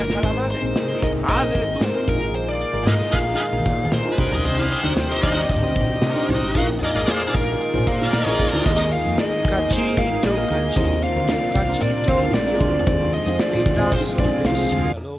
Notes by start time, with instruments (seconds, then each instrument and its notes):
Already playing: fretless electric bass G1, synth keys A#2 A#3 D4 F4 A#4
0.00 lead electric guitar A#4
0.10 snare
0.22 fretless electric bass G#1, synth keys G#2 C4 D#4 G#4 A#4, analog synth pad C3 G#3 A#3 D#4, lead electric guitar C5, kick, crash, shaker
0.36 shaker
0.50 lead electric guitar C5, closed hi-hat, shaker
0.61 fretless electric bass A#1, synth keys C4 D#4 G#4 C5, shaker
0.75 snare, closed hi-hat, shaker
0.89 shaker
1.02 fretless electric bass C2, synth keys C4 D#4 G#4 A#4, lead electric guitar D#5, kick, closed hi-hat, shaker
1.16 shaker
1.29 fretless electric bass A#1, lead electric guitar D#5, kick, closed hi-hat, shaker
1.41 synth keys C4 D#4 G#4 A#4, shaker
1.55 fretless electric bass G#1, kick, closed hi-hat
1.68 shaker
1.81 fretless electric bass G#2, lead electric guitar C5, snare, closed hi-hat, shaker
1.94 synth keys C4 D#4 G#4 A#4, shaker
2.07 fretless electric bass A#1, synth keys A#2 D#4 F4 G#4 A#4, analog synth pad D#3 G#3 F4, lead electric guitar A#4, kick, closed hi-hat, shaker
2.20 fretless electric bass G#1, shaker
2.33 fretless electric bass A#1, lead electric guitar C5, closed hi-hat, shaker
2.47 lead electric guitar D5, shaker
2.61 closed hi-hat, shaker
2.73 fretless electric bass G#1, synth keys D#4 F4 G#4 A#4, shaker
2.86 lead electric guitar D#5, snare, closed hi-hat, shaker
3.00 shaker
3.12 fretless electric bass A#1, synth keys D#4 F4 G#4 A#4, lead electric guitar F5, kick, closed hi-hat, shaker
3.26 shaker
3.39 lead electric guitar F5, closed hi-hat, shaker
3.51 fretless electric bass A#1, synth keys D#4 F4 G#4 A#4, shaker
3.65 fretless electric bass A#2, kick, closed hi-hat
3.79 shaker
3.92 fretless electric bass A#2, lead electric guitar C5, snare, closed hi-hat, shaker
4.04 synth keys D#4 F4 G#4 A#4, shaker
4.18 fretless electric bass C2, synth keys C3 D4 D#4 G4 C5, analog synth pad D#3 G3 C4 G4, lead electric guitar A#4, kick, closed hi-hat, shaker
4.31 fretless electric bass A#1, shaker
4.44 fretless electric bass C2, lead electric guitar C5, closed hi-hat, shaker
4.58 shaker
4.71 lead electric guitar C5, closed hi-hat, shaker
4.83 fretless electric bass D2, synth keys D4 D#4 G4 C5, closed hi-hat, shaker
4.97 snare, closed hi-hat, shaker
5.11 shaker
5.22 fretless electric bass D#2, synth keys D4 D#4 G4 D5, lead electric guitar D#5, kick, closed hi-hat, shaker
5.37 shaker
5.49 fretless electric bass D2, lead electric guitar D#5, kick, closed hi-hat, shaker
5.62 synth keys C4 D#4 G4 C5, shaker
5.75 fretless electric bass C2, kick, closed hi-hat
5.90 shaker
6.02 fretless electric bass C3, snare, closed hi-hat, shaker
6.15 synth keys D4 D#4 G4 C5, closed hi-hat, shaker
6.29 fretless electric bass C2, closed hi-hat, shaker
6.41 fretless electric bass G#1, shaker
6.54 fretless electric bass A#1, synth keys A#2 D#4 F4 G#4 A#4, analog synth pad D#3 G#3 A#3 F4, lead electric guitar F5, kick, closed hi-hat, shaker
6.69 shaker
6.81 lead electric guitar D#5, closed hi-hat, shaker
6.94 fretless electric bass G#1, synth keys D#4 F4 G#4 A#4, shaker
7.07 lead electric guitar C5, snare, closed hi-hat, shaker
7.21 shaker
7.34 fretless electric bass A#1, synth keys D#4 F4 G#4 A#4, lead electric guitar A#4, kick, closed hi-hat, shaker
7.47 shaker
7.61 closed hi-hat, shaker
7.74 fretless electric bass A#1, synth keys D#4 F4 G#4 C5, shaker
7.87 fretless electric bass A#2, marimba F4, lead electric guitar F5, kick, closed hi-hat
8.00 analog polysynth D#4 F4 G#4, shaker
8.13 fretless electric bass A#2, marimba D#4, lead electric guitar D#5, snare, closed hi-hat, shaker
8.26 synth keys D#4 F4 G#4 A#4, shaker
8.39 fretless electric bass A#1, analog polysynth A#3 D#4 G#4, kick, closed hi-hat, shaker
8.50 fretless electric bass D2, lead electric guitar D5, shaker
8.64 fretless electric bass D#2, overdriven electric guitar G#2 D#3, analog synth pad D#3 G#3 A#3 G#4, synth keys D#3 A#3 D#4 G#4 A#4 D#5, marimba D#4, lead electric guitar D#5, kick, crash, shaker
8.69 overdriven electric guitar G#3
8.78 shaker
8.92 marimba F4, lead electric guitar F5, closed hi-hat, shaker
9.05 fretless electric bass F2, synth keys A#3 D#4 G#4 A#4 D#5, shaker
9.17 marimba D#4, lead electric guitar D#5, snare, closed hi-hat, tambourine, shaker
9.32 shaker
9.44 fretless electric bass D#2, kick, closed hi-hat, shaker
9.57 synth keys A#3 D#4 G#4 A#4 D#5, shaker
9.70 overdriven electric guitar G#2 D#3 G#3, analog polysynth A#3 D#4 G#4, marimba C4, lead electric guitar C5, kick, closed hi-hat, shaker
9.84 shaker
9.97 fretless electric bass G#1, synth keys A#3 D#4 G#4 A#4 D#5, marimba F4, lead electric guitar F5, kick, closed hi-hat, shaker
10.11 analog polysynth A#3 D#4 G#4, shaker
10.23 fretless electric bass A#1, overdriven electric guitar G#2 D#3 G#3, marimba D#4, lead electric guitar D#5, snare, closed hi-hat, tambourine, shaker
10.37 synth keys A#3 D#4 G#4 A#4 F5, shaker
10.50 fretless electric bass D2, analog polysynth A#3 D#4 G#4, closed hi-hat
10.63 shaker
10.75 fretless electric bass D#2, overdriven electric guitar A#2 F3, analog synth pad C3 F3 A#3 D4, synth keys D#3 C4 D4 F4 A#4 C5, marimba D#4, lead electric guitar D#5, kick, closed hi-hat, shaker
10.80 overdriven electric guitar A#3
10.90 shaker
11.03 marimba F4, lead electric guitar F5, closed hi-hat, shaker
11.16 fretless electric bass D2, synth keys C4 D4 F4 A#4 C5, shaker
11.28 marimba F4, lead electric guitar F5, snare, closed hi-hat, tambourine, shaker
11.43 shaker
11.55 fretless electric bass C2, kick, closed hi-hat, shaker
11.68 synth keys C4 D4 F4 A#4 C5, shaker
11.81 overdriven electric guitar A#2 F3 A#3, analog polysynth C4 D4 F4, marimba D4, lead electric guitar D5, closed hi-hat, shaker
11.94 shaker
12.07 fretless electric bass D2, synth keys C4 D4 F4 A#4 C5, marimba F4, lead electric guitar F5, kick, closed hi-hat, shaker
12.21 analog polysynth C4 D4 F4, shaker
12.33 overdriven electric guitar A#2 F3 A#3, marimba D4, lead electric guitar D5, snare, closed hi-hat, tambourine, shaker
12.46 synth keys C4 D4 F4 A#4 D5, closed hi-hat, shaker
12.60 fretless electric bass D2, analog polysynth C4 D4 F4, kick, closed hi-hat
12.73 shaker
12.85 fretless electric bass D#2, overdriven electric guitar F2 C3 F3, analog synth pad C3 G#3 F4, synth keys D#3 G#3 C4 F4 G#4 C5, marimba D4, lead electric guitar D5, kick, closed hi-hat, shaker
12.99 shaker
13.12 marimba D#4, lead electric guitar D#5, closed hi-hat, shaker
13.26 fretless electric bass F2, synth keys G#3 C4 F4 G#4 C5, closed hi-hat, shaker
13.38 marimba D4, lead electric guitar D5, snare, closed hi-hat, tambourine, shaker
13.52 shaker
13.65 fretless electric bass D#2, overdriven electric guitar C3 F3, kick, closed hi-hat, shaker
13.78 synth keys G#3 C4 F4 G#4 C5, shaker
13.92 overdriven electric guitar F2 C3 F3, analog polysynth G#3 C4 F4, marimba C4, lead electric guitar C5, kick, closed hi-hat, shaker
14.05 shaker
14.18 fretless electric bass A#1, synth keys G#3 C4 F4 G#4 C5, marimba D4, lead electric guitar D5, kick, closed hi-hat, shaker
14.31 analog polysynth C4 F4 G#4, shaker
14.44 fretless electric bass C2, overdriven electric guitar F2 C3 F3, marimba F4, lead electric guitar F5, snare, closed hi-hat, tambourine, shaker
14.57 synth keys G#3 C4 F4 G#4 C5, shaker
14.71 fretless electric bass D2, analog polysynth C4 F4 G#4, closed hi-hat
14.84 shaker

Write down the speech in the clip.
hasta la madre. Ni madre tuvo. Cachito, cachito, cachito mío, pedazo de cielo